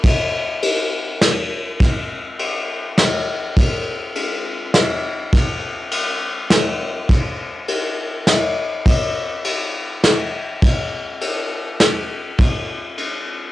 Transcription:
0.04 kick, ride
0.62 ride
1.21 snare, ride
1.80 kick, ride
2.39 ride
2.98 snare, ride
3.57 kick, ride
4.15 ride
4.74 snare, ride
5.33 kick, ride
5.91 ride
6.50 snare, ride
7.09 kick, ride
7.68 ride
8.27 snare, ride
8.86 kick, ride
9.45 ride
10.04 snare, ride
10.62 kick, ride
11.21 ride
11.80 snare, ride
12.38 kick, ride
12.98 ride

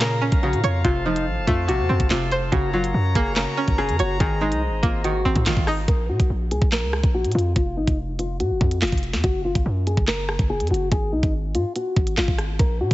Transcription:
Already playing: A#2 F3 A#3 A#4 C#5 F5 A#5
0.01 C#3 A#4, snare, clap, closed hi-hat
0.22 C#4
0.32 A#1, kick, closed hi-hat
0.43 C#3 F#4
0.53 A#2, closed hi-hat
0.63 F2 F4 C#5, closed hi-hat
0.84 F1 C3 F4 A4 C5 A5, kick, closed hi-hat
1.06 F3 D#4
1.16 closed hi-hat
1.27 A1
1.37 F1
1.47 F2 A3 F4, kick, closed hi-hat
1.68 A1 C3 F#4, closed hi-hat
1.79 F2
1.89 F2 C4
2.00 F1, kick, closed hi-hat
2.10 F1 C3 F4, snare, clap, closed hi-hat
2.32 C5, closed hi-hat
2.52 F#1 C#3 F#4 A#4 C#5 A#5, kick, closed hi-hat
2.73 F#3 F4
2.84 closed hi-hat
2.94 F#2
3.15 F#1 A#3 G#4, kick, closed hi-hat
3.36 C#3 A#4, snare, clap, closed hi-hat
3.57 C#4
3.68 F#1, kick, closed hi-hat
3.78 C#3 G#4
3.89 F#2, closed hi-hat
3.99 F#1 F#4 C#5, closed hi-hat
4.20 G#1 D#3 G#4 C5 D#5, kick, closed hi-hat
4.41 G#3 D#4
4.52 C2, closed hi-hat
4.67 G#1
4.83 G#1 A#3 F4, kick, closed hi-hat
5.04 D#3 F#4, closed hi-hat
5.25 G#1 C4
5.36 G#2, kick, closed hi-hat
5.46 G#1 D#3 F4, snare, clap, closed hi-hat
5.57 G#1, kick
5.67 D#4, cross-stick, open hi-hat
5.88 A#1 A#4, kick, closed hi-hat
6.09 A#2 F#4
6.20 A#1, kick, closed hi-hat
6.30 A#1
6.51 C#2 G#4, closed hi-hat
6.62 A#1, kick
6.72 A#4, snare, clap, closed hi-hat
6.83 C#2
6.93 cross-stick
7.04 A#1, kick, closed hi-hat
7.14 F#4
7.24 A#2, closed hi-hat
7.32 F2 F4, closed hi-hat
7.39 closed hi-hat
7.56 F1 F4, kick, closed hi-hat
7.77 A1 D#4
7.87 F1, kick, closed hi-hat
8.19 F4, closed hi-hat
8.40 A2 F#4, closed hi-hat
8.50 F1
8.61 F2, kick
8.71 closed hi-hat
8.82 F1 F4, snare, clap, closed hi-hat
8.87 closed hi-hat
8.92 F1, kick, closed hi-hat
8.98 closed hi-hat
9.03 closed hi-hat
9.13 F2, snare
9.24 F#1 F#4, kick, closed hi-hat
9.45 F4
9.55 F#1, kick, closed hi-hat
9.66 F#2
9.87 G#4, closed hi-hat
9.97 F#1, kick
10.08 A#4, snare, clap, closed hi-hat
10.29 cross-stick
10.39 F#1, kick, closed hi-hat
10.50 G#4
10.60 F#2, closed hi-hat
10.67 F#1 F#4, closed hi-hat
10.74 closed hi-hat
10.92 G#1 G#4, kick, closed hi-hat
11.12 C2 D#4
11.23 G#1, kick, closed hi-hat
11.55 G#2 F4, closed hi-hat
11.76 F#4, closed hi-hat
11.96 G#1, kick
12.07 closed hi-hat
12.17 G#1 F4, snare, clap, closed hi-hat
12.28 G#1, kick
12.38 cross-stick, closed hi-hat
12.59 A#1 A#4, kick, closed hi-hat
12.80 A#2 F#4

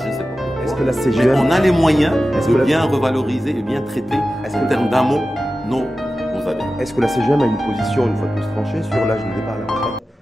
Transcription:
Already playing: C1 C2
0.01 E3 C4 G4 E5
0.19 D5
0.38 C1 C2 C5
0.56 A4
0.77 A3 D4 F4 B4
0.97 A4
1.17 A3 D4 F4 D5
1.36 E5
1.54 C#1 C#2 D#5
1.94 A#3 C#4 F4
2.12 C#5
2.33 D#1 D#2 G3 C#4 D#4 C5
2.53 A#4
2.76 G#1 G#2 G#4
3.22 G#3 C4 D#4
3.67 G#3 C4 D#4 C5
4.11 G#1 G#2 G#5
4.54 G#3 C4 D#4 F5
4.75 G5
4.95 G#3 C4 D#4 G#5
5.16 G5
5.36 G1 G2 F5
5.78 A#3 D#4
5.98 D#5
6.18 A#3 D#4 D#5
6.60 G1 G2 A#5
7.02 A#3 C#4 D#4 G5
7.20 G#5
7.40 A#3 C#4 D#4 A#5
7.59 G5
7.79 G#1 G#2 F5
8.18 G#3 C4 D#4
8.37 D#5
8.56 G#3 C4 D#4
8.92 A1 A2 E5
9.31 E3 C4 C5
9.69 E3 C4 C5 C6
9.76 D6
9.83 C6

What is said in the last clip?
je ne sais pas pourquoi. Est-ce que la CGM, mais on a les moyens de bien revaloriser et bien traiter en termes d'amour nos est-ce que la CGM a une position, une fois de plus tranchée, sur l'âge de départ à la retraite